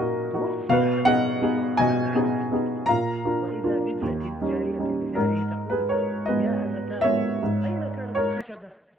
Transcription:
0.00 0.72 A#2 medium
0.00 0.34 A#3 soft
0.00 0.34 D#4 soft
0.00 0.34 F#4 medium
0.00 0.40 A#4 medium
0.00 0.72 D5 medium
0.00 0.72 D#5 medium
0.00 0.70 F5 medium
0.00 0.72 F#5 medium
0.34 0.63 A#3 soft
0.34 0.63 D#4 soft
0.34 0.63 F#4 medium
0.69 1.78 B2 medium
0.69 1.04 B4 medium
0.69 1.07 F5 medium
1.05 1.40 B3 soft
1.05 1.41 D#4 soft
1.05 1.41 G#4 medium
1.05 1.75 D#5 medium
1.05 1.80 F#5 loud
1.42 2.00 B3 medium
1.42 2.00 D#4 soft
1.42 2.00 G#4 medium
1.77 2.85 B2 medium
1.77 2.85 D#5 medium
1.77 2.91 G#5 medium
2.15 2.50 B3 soft
2.15 2.50 D#4 soft
2.15 2.51 G#4 medium
2.52 2.81 B3 soft
2.52 2.81 D#4 soft
2.52 2.81 G#4 soft
2.86 3.98 A#2 medium
2.86 4.36 F5 medium
2.86 4.35 A#5 medium
3.25 3.62 A#3 soft
3.25 3.62 D4 soft
3.25 3.63 F4 soft
3.64 3.94 A#3 soft
3.64 3.94 D4 soft
3.64 3.94 F4 soft
4.02 5.12 D#2 medium
4.41 4.77 G3 soft
4.41 4.77 C#4 soft
4.41 4.78 D#4 soft
4.79 5.09 G3 soft
4.79 5.09 C#4 soft
4.79 5.09 D#4 soft
5.15 7.37 G#2 soft
5.15 5.69 D#4 soft
5.15 5.73 A#4 medium
5.70 5.89 G#4 soft
5.70 5.90 B4 medium
5.89 6.25 A#4 soft
5.89 6.28 C#5 medium
6.26 7.00 G#3 soft
6.26 7.01 B3 soft
6.26 6.98 B4 medium
6.26 6.97 D#5 medium
7.01 7.40 G#3 soft
7.01 7.40 A#3 soft
7.01 7.40 B3 soft
7.01 8.13 C#5 medium
7.01 8.19 E5 medium
7.43 8.41 G#2 medium
8.15 8.41 A#4 medium
8.15 8.41 C#5 medium

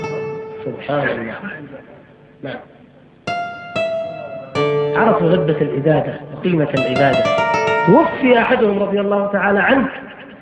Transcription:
0.04 1.94 A4 soft
3.27 3.82 F5 medium
3.76 5.25 E5 medium
4.55 7.94 D3 soft
4.55 6.72 D5 medium
6.77 7.02 E5 medium
6.96 7.19 F5 medium
7.13 8.45 E5 medium
7.25 8.45 D5 medium
7.38 7.60 A#4 medium
7.54 7.73 A4 medium
7.67 8.45 A#4 medium

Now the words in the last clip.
سبحان الله. نعم. عرفوا لذة العبادة وقيمة العبادة. توفي أحدهم رضي الله تعالى عنه